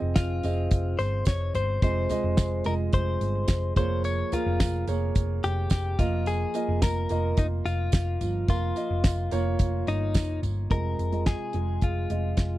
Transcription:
Already playing: F3 C4 G#4 D#5
0.02 F1
0.16 F4, kick, snare, closed hi-hat, tambourine
0.43 F1 C4 G#4 D#5, closed hi-hat, tambourine
0.71 F1, kick, closed hi-hat
0.99 G1 C5, closed hi-hat, tambourine
1.25 F1 C#5, kick, snare, closed hi-hat, tambourine
1.54 G1 C5, closed hi-hat, floor tom, tambourine
1.82 F1 C3 G#3 F4 C5 D#5, kick, closed hi-hat, tambourine
2.09 G#3 F4 D#5, closed hi-hat, floor tom, tambourine
2.24 F1
2.37 kick, snare, closed hi-hat, tambourine
2.64 F1 G#3 F4 A#4 D#5, closed hi-hat, tambourine
2.93 F1 C5, kick, closed hi-hat
3.21 G1, closed hi-hat
3.48 F1, kick, snare, closed hi-hat, tambourine
3.76 F1 F3 A#3 G#4 C5 C#5, kick, closed hi-hat, floor tom, tambourine
4.04 C#5, closed hi-hat, tambourine
4.32 A#3 F4 G#4 A#4, closed hi-hat, floor tom, tambourine
4.46 F1
4.60 F1, kick, snare, closed hi-hat, tambourine
4.87 F1 A#3 G#4 C#5, closed hi-hat, tambourine
5.15 F1, kick, closed hi-hat, tambourine
5.43 F1 G4, closed hi-hat, tambourine
5.70 F1 G4, kick, snare, closed hi-hat, tambourine
5.99 F1 F3 A#3 F4 D#5, kick, closed hi-hat, floor tom, tambourine
6.26 G#4, closed hi-hat, tambourine
6.54 A#3 F4 D#5, closed hi-hat, tambourine
6.69 F1
6.82 F1 A#4, kick, snare, closed hi-hat, tambourine
7.09 F1 A#3 F4 D#5, closed hi-hat, tambourine
7.37 F1 D#4, kick, closed hi-hat
7.65 F1 F4, closed hi-hat, tambourine
7.92 F1, kick, snare, closed hi-hat, tambourine
8.21 G1 F3, closed hi-hat, floor tom, tambourine
8.48 F1 A#3 F4 A#4, kick, closed hi-hat, tambourine
8.76 A#3 F4 D#5, closed hi-hat, tambourine
8.91 F1
9.04 kick, snare, closed hi-hat, tambourine
9.31 F1 A#3 F4 C#5, closed hi-hat, tambourine
9.59 F1, kick, closed hi-hat, tambourine
9.87 G1 D#4, closed hi-hat, tambourine
10.14 F1, kick, snare, closed hi-hat, tambourine
10.43 G1, closed hi-hat, floor tom, tambourine
10.70 F1 C3 G#3 F4 A#4 D#5, kick, closed hi-hat
10.99 F1, closed hi-hat
11.12 G#3 F4 D#5, closed hi-hat
11.26 G#4, kick, snare, closed hi-hat
11.53 F1 G#3 F4 G#4, closed hi-hat
11.81 F1 F4, kick, closed hi-hat
12.10 F1 G#3 F4 D#5, closed hi-hat
12.37 F1, kick, snare, closed hi-hat

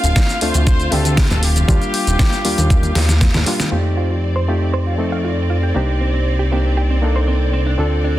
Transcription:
Already playing: A3 C4 D4 F4 F5
0.04 D1, closed hi-hat, shaker
0.16 kick, snare, closed hi-hat, shaker
0.29 closed hi-hat, shaker
0.41 D2 A3 C4 D4 F4 C5, open hi-hat
0.54 D2, closed hi-hat, muted conga, shaker
0.67 C5, kick, closed hi-hat, shaker
0.80 closed hi-hat, shaker
0.91 D2 A3 C4 D4 G4 A4, open hi-hat, high conga
1.05 closed hi-hat, shaker
1.17 F4, kick, snare, closed hi-hat, shaker
1.31 D1 A4, closed hi-hat, high conga, low conga, shaker
1.43 G4, open hi-hat
1.56 closed hi-hat, high conga, shaker
1.68 D#2 G3 A#3 D4 F4, kick, closed hi-hat, shaker
1.82 closed hi-hat, muted conga, shaker
1.94 open hi-hat
2.07 D#1, closed hi-hat, shaker
2.19 kick, snare, closed hi-hat, shaker
2.33 closed hi-hat, shaker
2.45 D#2 G3 A#3 D4 F4, open hi-hat
2.58 D#2, closed hi-hat, muted conga, shaker
2.70 kick, closed hi-hat, shaker
2.83 closed hi-hat, muted conga, shaker
2.95 D#2, snare, open hi-hat, high conga
3.09 snare, closed hi-hat, shaker
3.21 kick, snare, closed hi-hat, shaker
3.34 D#2, snare, closed hi-hat, low conga, shaker
3.46 G3 A#3 D4 F4, open hi-hat
3.60 snare, closed hi-hat, muted conga, high conga, shaker
3.71 F2 A3 C4 D#4 F4 G4 D5
3.97 F4
4.10 F4
4.36 C5
4.48 A3 C4 D#4 F4 G4
4.74 C5
4.87 F4
4.98 A3 C4 D#4 A4
5.12 F5
5.25 F4
5.50 F4
5.63 G4
5.74 C2 A#3 C4 D4 D#4 G4
6.01 C4
6.14 C4
6.39 G4
6.52 A#3 C4 D4 D#4 G4
6.77 G4
6.90 C4
7.02 A#3 D4 D#4 A4
7.16 C5
7.28 C4
7.53 C4
7.67 D4
7.78 D2 C4 D4 F4 A4
8.04 D4

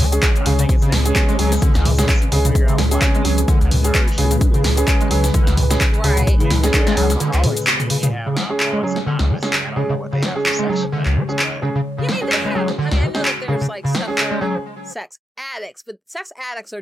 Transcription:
Already playing: C#3 G#3 G#4 C#5
0.00 C#2
0.12 G#3 C#4 G#4, closed hi-hat, cabasa
0.23 kick, clap, closed hi-hat, cabasa
0.36 closed hi-hat, cabasa
0.46 C#2 C#3 G#3 C#4 G#4, open hi-hat
0.59 C#3, closed hi-hat, cabasa
0.69 B4, kick, closed hi-hat, cabasa
0.82 C#3, closed hi-hat, cabasa
0.92 C#2 F#3, snare, mid tom, open hi-hat
1.05 G#3 C#4 G#4, closed hi-hat, cabasa
1.16 kick, clap, closed hi-hat, cabasa
1.29 G#3, closed hi-hat, cabasa
1.39 C#2 F#3 G#3 C#4 G#4, open hi-hat
1.52 E3, snare, closed hi-hat, cabasa
1.62 D3, kick, closed hi-hat, cabasa
1.75 C#2, snare, closed hi-hat, cabasa
1.85 C#2 F#3, mid tom, open hi-hat
1.98 G#3 C#4 G#4, snare, closed hi-hat, mid tom, cabasa
2.09 kick, clap, closed hi-hat, cabasa
2.22 closed hi-hat, cabasa
2.32 C#2 C#3 G#3 C#4 G#4, open hi-hat
2.45 C#3, closed hi-hat, mid tom, cabasa
2.55 kick, closed hi-hat, cabasa
2.68 C#3, closed hi-hat, cabasa
2.78 C#2 F#3, snare, mid tom, open hi-hat
2.91 G#3 C#4 G#4, closed hi-hat, cabasa
3.02 kick, clap, closed hi-hat, cabasa
3.15 G#3, closed hi-hat, cabasa
3.25 C#2 F#3 G#3 C#4 G#4, open hi-hat
3.38 E3, closed hi-hat, cabasa
3.48 D3, kick, closed hi-hat, cabasa
3.61 C#2, closed hi-hat, cabasa
3.71 C#2 F#3, mid tom, open hi-hat
3.84 G#3 C#4 G#4, closed hi-hat, cabasa
3.95 kick, clap, closed hi-hat, cabasa
4.08 closed hi-hat, cabasa
4.18 C#2 C#3 G#3 C#4 G#4, open hi-hat
4.31 C#3, closed hi-hat, mid tom, cabasa
4.41 kick, closed hi-hat, cabasa
4.54 C#3, closed hi-hat, cabasa
4.64 C#2 F#3, snare, mid tom, open hi-hat
4.77 G#3 C#4 G#4, closed hi-hat, cabasa
4.88 kick, clap, closed hi-hat, cabasa
5.01 G#3, closed hi-hat, cabasa
5.11 C#2 F#3 G#3 C#4 G#4, open hi-hat
5.24 E3, snare, closed hi-hat, cabasa
5.34 D3, kick, closed hi-hat, cabasa
5.47 C#2, snare, closed hi-hat, cabasa
5.57 C#2 F#3, mid tom, open hi-hat
5.70 G#3 C#4 G#4, snare, closed hi-hat, mid tom, cabasa
5.81 kick, clap, closed hi-hat, cabasa
5.94 closed hi-hat, cabasa
6.04 C#2 C#3 G#3 C#4 G#4, open hi-hat
6.17 C#3, closed hi-hat, mid tom, cabasa
6.27 kick, closed hi-hat, cabasa
6.40 C#3, closed hi-hat, cabasa
6.50 C#2 F#3, snare, mid tom, open hi-hat
6.63 G#3 C#4 G#4, snare, closed hi-hat, cabasa
6.74 kick, clap, closed hi-hat, cabasa
6.87 G#3, snare, closed hi-hat, cabasa
6.97 C#2 F#3 G#3 C#4 G#4, open hi-hat
7.10 E3, snare, closed hi-hat, cabasa
7.20 D3, closed hi-hat, cabasa
7.33 C#2, clap, closed hi-hat, cabasa
7.44 F#3, mid tom, open hi-hat
7.57 closed hi-hat, cabasa
7.67 clap, closed hi-hat, cabasa
7.80 closed hi-hat, mid tom, cabasa
7.90 C#3, open hi-hat
8.03 C#3, closed hi-hat, mid tom, cabasa
8.13 C#3 G#3 G#4 C#5
8.26 C#3
8.37 F#3, snare
8.50 G#3 C#4 G#4
8.60 clap
8.73 G#3
8.83 F#3 G#3 C#4 G#4
8.96 E3, snare
9.06 D3
9.19 C#2, snare
9.30 F#3
9.43 G#3 C#4 G#4, snare
9.53 clap
9.76 C#3 G#3 C#4 G#4
9.89 C#3
10.13 C#3
10.23 F#3, snare
10.36 G#3 C#4 G#4
10.46 clap
10.59 G#3
10.69 F#3 G#3 C#4 G#4
10.82 E3
10.92 D3
11.05 C#2, clap
11.16 F#3
11.29 G#3 C#4 G#4
11.39 clap
11.62 C#3 G#3 C#4 G#4
11.75 C#3
11.85 F#4
11.98 C#3
12.09 F#3, snare
12.22 G#3 C#4 G#4
12.32 clap
12.45 G#3
12.55 F#3 G#3 C#4 G#4
12.68 E3, snare
12.78 D3
12.91 C#2, snare
13.01 F#3
13.15 G#3 C#4 G#4, snare
13.25 clap
13.48 C#3 G#3 C#4 G#4
13.61 C#3
13.84 C#3
13.94 F#3, snare
14.08 G#3 C#4 G#4
14.18 clap
14.31 G#3
14.41 F#3 G#3 C#4 G#4
14.54 E3

